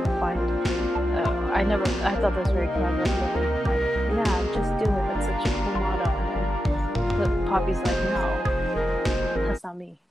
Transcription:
<<
  \new Staff \with { instrumentName = "Alto flute" } { \time 4/4 \key f \dorian \tempo 4 = 100 g'8 f'2. r8 | r8 ees'8 g'8 bes'8 bes'8. aes'8. g'8 | g'8 d'4. r4 d'8 f'8~ | f'8 r8 c''4 c''8 bes'8 c''8 bes'8 | }
  \new Staff \with { instrumentName = "Analog synth pad" } { \time 4/4 \key f \dorian << { d'1 | <c ees'>1 | <g f' bes'>1 | <f ees' aes'>1 | } \\ { <bes c'>1~ | <bes c'>1 | d'1 | c'1 | } >> }
  \new Staff \with { instrumentName = "Synth arpeggio sound" } { \time 4/4 \key f \dorian f8 bes8 c'8 d'8 f'8 r8 c'8 bes8 | g8 bes8 c'8 ees'8 g'8 r8 c'8 bes8 | g8 bes8 d'8 f'8 g'8 r8 d'8 bes8 | aes8 c'8 ees'8 f'8 aes'8 r8 ees'8 c'8 | }
  \new Staff \with { instrumentName = "Analog synth bass" } { \clef bass \time 4/4 \key f \dorian bes,,8 bes,,8 bes,,8 c,8 bes,,8 bes,,8 bes,,8 bes,,8 | c,8 c,8 c,8 d,8 c,8 c,8 c,8 f,,8 | g,,8 g,,8 g,,8 aes,,8 g,,8 g,,8 g,,8 g,,8 | f,,8 f,,8 f,,8 g,,8 f,,8 f,,8 f,,8 aes,,8 | }
  \new DrumStaff \with { instrumentName = "Drums" } \drummode { \time 4/4 bd4 <bd sn>4 bd4 <bd sn>4 | bd4 <bd sn>4 bd4 <bd sn>4 | bd4 <bd sn>4 bd4 <bd tommh>8 toml16 tomfh16 | bd4 <bd sn>4 bd4 <bd sn>4 | }
>>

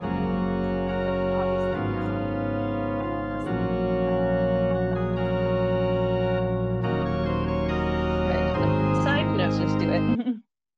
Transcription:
<<
  \new Staff \with { instrumentName = "Pipe organ" } { \time 4/4 \key ges \lydian \tempo 4 = 70 <bes des' ges'>4 <des' ges' bes'>4 <ces' des' f'>4. f'8 | <bes des' ges'>4. ges'16 aes'16 <des' ges' bes'>4. r8 | <ees' ges' bes'>16 des''16 c''16 des''16 <ges' bes' ees''>4 <ees' aes' c''>8. bes'16 aes'16 bes'16 c''8 | }
  \new Staff \with { instrumentName = "Pipe organ" } { \clef bass \time 4/4 \key ges \lydian <ges,, ges, des ges>2 <aes,, aes, des>2 | <bes,, bes, ges>1 | <ees,, ees, ges bes des'>2 <aes,, aes, ees aes c'>2 | }
>>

